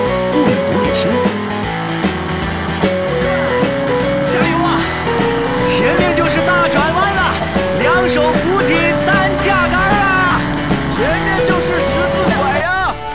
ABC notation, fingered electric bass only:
X:1
M:4/4
L:1/8
Q:"Swing" 1/4=152
K:Emix
V:1 name="Fingered electric bass" clef=bass
B,,,2 F,, F,, F,, F,, G,, G,, | A,,,2 E,, E,, E,, E,, F,, D,, | E,,,2 B,,, B,,, B,,, B,,, C,, C,, | E,,,2 B,,, B,,, B,,, B,,, C,, C,, |
A,,,2 E,, E,, E,, E,, F,, F,,, | E,,,2 B,,, B,,, B,,, B,,, C,, C,, | E,,,2 B,,, B,,, B,,, B,,, C,, G,,, | A,,,2 E,, E,, E,, E,, F,, F,, |]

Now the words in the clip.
《妇女独立师》。同志们，加油啊！前面就是大转弯了，两手扶紧担架杆啊！前面就是十字拐呀，